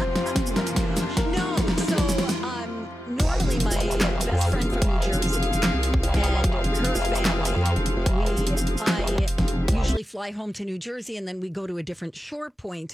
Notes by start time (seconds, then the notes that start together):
Already playing: F2 C3 F3 C4 F4 C5, riser
0.16 snare, closed hi-hat
0.26 shaker
0.36 kick, snare, closed hi-hat
0.46 shaker
0.56 A#3 A#4, snare, closed hi-hat
0.67 closed hi-hat, shaker
0.76 kick, snare, closed hi-hat
0.97 snare, closed hi-hat, shaker
1.17 A#3 A#4, kick, snare, closed hi-hat
1.37 snare
1.57 kick, snare, closed hi-hat
1.68 snare
1.78 snare, closed hi-hat
1.88 snare, shaker
1.98 kick, snare, closed hi-hat
2.09 snare, shaker
2.18 snare, closed hi-hat
2.29 snare, closed hi-hat, shaker
3.20 F1 F3 C4 G#4 F5, kick, closed hi-hat, crash, impact
3.40 F1, closed hi-hat
3.51 shaker
3.60 closed hi-hat
3.71 F1, shaker
3.80 closed hi-hat
3.91 closed hi-hat, shaker
4.01 snare, clap, closed hi-hat
4.21 closed hi-hat, shaker
4.32 F2
4.41 closed hi-hat
4.52 F1, closed hi-hat
4.62 closed hi-hat
4.72 F1
4.82 kick, closed hi-hat
5.02 closed hi-hat
5.13 F1, shaker
5.22 closed hi-hat
5.33 shaker
5.43 closed hi-hat
5.53 F1, closed hi-hat, shaker
5.63 snare, clap, closed hi-hat
5.73 C2
5.83 closed hi-hat
5.94 kick
6.03 C2, closed hi-hat
6.14 kick, snare, closed hi-hat
6.24 closed hi-hat
6.44 F1, kick, closed hi-hat
6.64 F1, closed hi-hat
6.75 shaker
6.84 closed hi-hat
6.95 F1, shaker
7.05 closed hi-hat
7.15 closed hi-hat, shaker
7.25 snare, clap, closed hi-hat
7.45 closed hi-hat, shaker
7.56 F2
7.66 closed hi-hat
7.76 F1, closed hi-hat
7.86 closed hi-hat
7.96 F1
8.06 kick, closed hi-hat
8.26 closed hi-hat
8.37 F1, shaker
8.47 closed hi-hat
8.57 shaker
8.67 closed hi-hat
8.78 closed hi-hat, shaker
8.87 snare, clap, closed hi-hat
8.98 F1
9.07 closed hi-hat
9.18 kick
9.28 closed hi-hat
9.38 F1, kick, snare, closed hi-hat
9.48 closed hi-hat
9.68 C2 C3 G4 E5, kick, closed hi-hat
9.88 C2, closed hi-hat